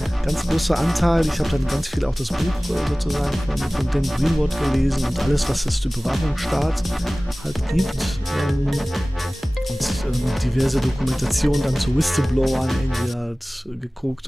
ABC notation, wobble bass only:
X:1
M:4/4
L:1/16
Q:"Swing 16ths" 1/4=128
K:Bbdor
V:1 name="Wobble bass" clef=bass
B,,,3 B,,,2 B,,,4 B,,,2 B,,,4 z | z3 B,,, B,,,2 B,,,4 B,,,4 =D,, B,,, | B,,,3 B,,,2 B,,,4 B,,,2 B,,,4 z | z3 B,,, B,,,2 B,,,2 B,,,3 B,,,3 z2 |
F,,,3 F,,,2 F,,4 F,,,2 F,,4 z | z3 F,,, F,,,2 F,,,4 F,,,4 A,,, F,,, | F,,,3 F,,,2 F,,4 F,,,2 F,,4 z |]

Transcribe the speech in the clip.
ganz großer Anteil. Ich habe dann ganz viel auch das Buch äh, sozusagen von, von Dan Greenwood gelesen und alles, was es zur Überwachungsstaat halt gibt. Ähm, und ähm, diverse Dokumentationen dann zu Whistleblowern irgendwie halt geguckt.